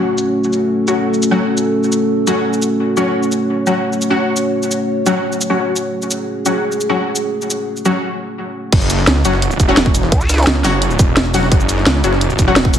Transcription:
0.00 0.85 F#3 medium
0.00 8.69 A3 medium
0.00 0.85 C#4 medium
0.00 8.69 C#4 medium
0.00 0.86 F#4 medium
0.00 8.69 F#4 medium
0.00 0.34 C#5 medium
0.18 cabasa medium
0.35 3.13 A4 medium
0.44 cabasa soft
0.53 cabasa medium
0.88 0.96 F#3 medium
0.88 0.96 C#4 medium
0.88 0.96 F#4 medium
0.88 cabasa medium
1.14 cabasa soft
1.22 cabasa medium
1.31 1.40 F#3 medium
1.31 1.40 C#4 medium
1.31 1.40 F#4 medium
1.57 cabasa medium
1.84 cabasa soft
1.92 cabasa medium
2.27 2.36 F#3 medium
2.27 2.36 C#4 medium
2.27 2.36 F#4 loud
2.27 cabasa medium
2.53 cabasa soft
2.62 cabasa medium
2.97 3.10 F#3 medium
2.97 3.10 C#4 medium
2.97 3.10 F#4 medium
2.97 cabasa medium
3.14 5.92 C#5 medium
3.23 cabasa soft
3.32 cabasa medium
3.67 3.75 F#3 medium
3.67 3.75 C#4 medium
3.67 3.75 F#4 medium
3.67 cabasa medium
3.93 cabasa soft
4.02 cabasa medium
4.10 4.19 F#3 medium
4.10 4.19 C#4 medium
4.10 4.19 F#4 medium
4.36 cabasa medium
4.63 cabasa soft
4.71 cabasa medium
5.06 5.15 F#3 medium
5.06 5.15 C#4 medium
5.06 5.15 F#4 loud
5.06 cabasa medium
5.32 cabasa soft
5.41 cabasa medium
5.50 6.44 F#3 medium
5.50 6.44 C#4 medium
5.50 6.44 F#4 medium
5.76 cabasa medium
5.93 8.71 G#4 medium
6.02 cabasa soft
6.11 cabasa medium
6.46 6.54 F#3 medium
6.46 6.54 C#4 medium
6.46 6.54 F#4 medium
6.46 cabasa medium
6.72 cabasa soft
6.81 cabasa medium
6.89 6.98 F#3 medium
6.89 6.98 C#4 medium
6.89 6.98 F#4 medium
7.16 cabasa medium
7.42 cabasa soft
7.51 cabasa medium
7.77 cabasa soft
7.85 7.94 F#3 medium
7.85 7.94 C#4 medium
7.85 7.94 F#4 loud
7.85 cabasa medium
8.72 9.06 F#1 loud
8.72 kick loud
8.72 closed hi-hat loud
8.72 closed hi-hat medium
8.72 crash loud
8.81 cabasa soft
8.90 closed hi-hat medium
8.90 cabasa medium
8.99 snare medium
9.07 9.23 C#2 loud
9.07 snare loud
9.07 closed hi-hat loud
9.07 closed hi-hat medium
9.16 snare medium
9.25 9.58 F#1 loud
9.25 9.33 F#3 medium
9.25 9.33 C#4 medium
9.25 9.33 F#4 medium
9.25 closed hi-hat medium
9.25 cabasa medium
9.33 snare medium
9.42 closed hi-hat medium
9.42 closed hi-hat loud
9.51 closed hi-hat soft
9.51 cabasa soft
9.60 10.11 E1 loud
9.60 kick medium
9.60 closed hi-hat medium
9.60 cabasa medium
9.68 9.77 F#3 medium
9.68 9.77 C#4 medium
9.68 9.77 F#4 loud
9.77 snare loud
9.77 closed hi-hat medium
9.77 closed hi-hat loud
9.86 kick loud
9.95 closed hi-hat medium
9.95 cabasa medium
10.03 snare medium
10.12 10.46 C#2 loud
10.12 kick loud
10.12 closed hi-hat medium
10.12 closed hi-hat loud
10.21 cabasa soft
10.29 snare medium
10.29 closed hi-hat medium
10.29 cabasa medium
10.34 snare medium
10.34 closed hi-hat medium
10.38 snare medium
10.38 closed hi-hat medium
10.43 snare medium
10.43 closed hi-hat medium
10.47 10.63 C#2 loud
10.47 snare loud
10.47 closed hi-hat medium
10.56 snare medium
10.64 10.98 F#1 loud
10.64 10.73 F#3 loud
10.64 10.73 C#4 medium
10.64 10.73 F#4 loud
10.64 snare soft
10.64 open hi-hat medium
10.64 cabasa medium
10.82 closed hi-hat medium
10.82 closed hi-hat loud
10.91 closed hi-hat soft
10.91 cabasa soft
10.99 11.50 E1 loud
10.99 kick loud
10.99 closed hi-hat medium
10.99 cabasa medium
11.17 snare loud
11.17 closed hi-hat loud
11.17 closed hi-hat medium
11.25 closed hi-hat soft
11.34 11.48 F#3 medium
11.34 11.48 C#4 medium
11.34 11.48 F#4 medium
11.34 closed hi-hat medium
11.34 open hi-hat medium
11.34 cabasa medium
11.43 snare soft
11.52 11.85 F#1 loud
11.52 kick loud
11.52 closed hi-hat loud
11.52 closed hi-hat medium
11.60 cabasa soft
11.69 closed hi-hat medium
11.69 cabasa medium
11.78 snare medium
11.86 12.03 C#2 loud
11.86 snare loud
11.86 closed hi-hat loud
11.86 closed hi-hat medium
11.95 snare medium
12.04 12.37 F#1 loud
12.04 12.12 F#3 medium
12.04 12.12 C#4 medium
12.04 12.12 F#4 medium
12.04 closed hi-hat medium
12.04 cabasa medium
12.13 snare medium
12.21 closed hi-hat loud
12.21 closed hi-hat medium
12.30 closed hi-hat soft
12.30 cabasa soft
12.39 12.78 E1 loud
12.39 kick medium
12.39 closed hi-hat medium
12.39 cabasa medium
12.48 12.56 F#3 medium
12.48 12.56 C#4 medium
12.48 12.56 F#4 loud
12.56 snare loud
12.56 closed hi-hat loud
12.56 closed hi-hat medium
12.65 kick loud
12.74 closed hi-hat medium
12.74 cabasa medium

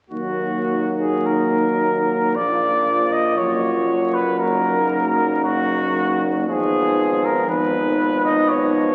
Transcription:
0.10 2.37 D#2 soft
0.10 2.36 F#3 soft
0.10 3.33 A#3 soft
0.10 2.31 D#4 soft
0.10 0.93 F#4 soft
0.98 1.27 G#4 soft
1.26 2.37 A#4 soft
2.34 3.38 A#1 soft
2.34 3.36 F3 soft
2.34 4.41 F4 soft
2.34 3.13 D5 medium
3.12 3.38 D#5 medium
3.37 6.45 F#1 soft
3.37 6.44 F#3 soft
3.37 6.31 A#3 soft
3.37 4.15 C#5 medium
4.14 4.38 B4 soft
4.39 6.48 D#4 soft
4.39 5.42 A#4 medium
5.43 6.20 F#4 medium
6.47 8.94 G#1 soft
6.47 7.44 F3 soft
6.47 7.45 B3 medium
6.47 7.32 D#4 soft
6.47 7.26 G#4 medium
7.25 7.48 A#4 medium
7.48 8.94 F3 soft
7.48 8.94 B3 soft
7.48 8.94 D#4 soft
7.48 8.23 B4 medium
8.25 8.51 D#5 medium
8.49 8.94 C#5 medium

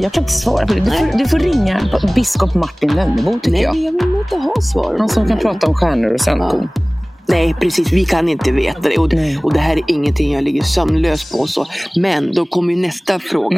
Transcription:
0.02 closed hi-hat soft
0.14 0.37 D2 medium
0.14 0.36 F#4 loud
0.14 0.36 B4 medium
0.14 0.36 E5 loud
0.14 kick loud
0.14 closed hi-hat medium
0.29 closed hi-hat soft
0.42 0.65 A1 loud
0.42 open hi-hat loud
0.57 muted clean electric guitar stroke soft
0.57 closed hi-hat soft
0.70 kick loud
0.70 clap loud
0.70 closed hi-hat medium
0.84 closed hi-hat soft
0.97 1.09 A1 medium
0.97 1.11 A5 medium
0.97 muted clean electric guitar stroke medium
0.97 open hi-hat loud
1.12 1.24 G5 medium
1.12 muted clean electric guitar stroke soft
1.12 closed hi-hat soft
1.25 1.47 D2 medium
1.25 1.50 F#5 medium
1.25 kick loud
1.25 closed hi-hat medium
1.39 1.52 F#4 medium
1.39 1.52 B4 medium
1.39 1.52 D5 loud
1.39 closed hi-hat soft
1.52 1.64 A1 medium
1.52 1.78 F#5 medium
1.52 open hi-hat loud
1.66 muted clean electric guitar stroke medium
1.66 closed hi-hat soft
1.79 2.09 D2 medium
1.79 1.94 F#4 medium
1.79 1.94 B4 medium
1.79 1.95 D5 medium
1.79 kick loud
1.79 clap loud
1.79 closed hi-hat medium
1.95 closed hi-hat soft
2.07 2.19 A1 medium
2.07 2.09 E5 medium
2.07 muted clean electric guitar stroke soft
2.07 open hi-hat loud
2.22 closed hi-hat soft
2.35 kick loud
2.35 closed hi-hat medium
2.50 closed hi-hat soft
2.63 open hi-hat loud
2.78 closed hi-hat soft
2.90 kick loud
2.90 clap loud
2.90 closed hi-hat medium
3.05 closed hi-hat soft
3.18 open hi-hat loud
3.33 closed hi-hat soft
3.45 kick loud
3.45 closed hi-hat medium
3.60 closed hi-hat soft
3.73 open hi-hat medium
3.88 closed hi-hat soft
4.00 kick medium
4.00 clap loud
4.00 closed hi-hat medium
4.16 closed hi-hat soft
4.28 open hi-hat loud
4.43 closed hi-hat soft
4.56 kick loud
4.56 closed hi-hat medium
4.71 closed hi-hat soft
4.83 open hi-hat loud
4.98 closed hi-hat soft
5.11 kick loud
5.11 clap loud
5.11 closed hi-hat medium
5.26 closed hi-hat soft
5.38 open hi-hat medium
5.54 closed hi-hat soft
5.66 kick loud
5.66 closed hi-hat medium
5.81 closed hi-hat soft
5.94 open hi-hat loud
6.08 closed hi-hat soft
6.21 kick medium
6.21 clap loud
6.21 closed hi-hat medium
6.36 closed hi-hat soft
6.48 open hi-hat medium
6.63 closed hi-hat soft
6.76 kick loud
6.76 closed hi-hat medium
6.91 closed hi-hat soft
7.04 open hi-hat loud
7.18 closed hi-hat soft
7.31 kick medium
7.31 clap loud
7.31 closed hi-hat medium
7.46 closed hi-hat soft
7.58 open hi-hat medium
7.73 closed hi-hat soft
7.86 kick loud
7.86 closed hi-hat medium
8.00 closed hi-hat soft
8.13 open hi-hat medium
8.28 closed hi-hat soft
8.41 kick medium
8.41 clap loud
8.56 closed hi-hat soft
8.69 open hi-hat medium
8.84 closed hi-hat soft
8.96 kick loud
8.96 closed hi-hat medium
9.11 closed hi-hat soft
9.24 open hi-hat medium
9.38 closed hi-hat soft
9.51 kick medium
9.51 clap loud
9.66 closed hi-hat soft
9.79 open hi-hat medium
9.93 closed hi-hat soft
10.06 kick loud
10.21 closed hi-hat soft
10.34 open hi-hat medium
10.48 closed hi-hat soft
10.61 kick medium
10.61 clap loud
10.76 closed hi-hat soft
10.88 kick loud
10.88 crash medium

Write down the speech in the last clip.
Jag kan inte svara på det. Du får, du får ringa biskop Martin Lönnebo tycker nej jag. men jag vill inte ha svar. Han som kan det. prata om stjärnor och sandkorn. Nej, precis. Vi kan inte veta det. Och, Nej. och det här är ingenting jag ligger sömnlös på. Så. Men då kommer ju nästa fråga.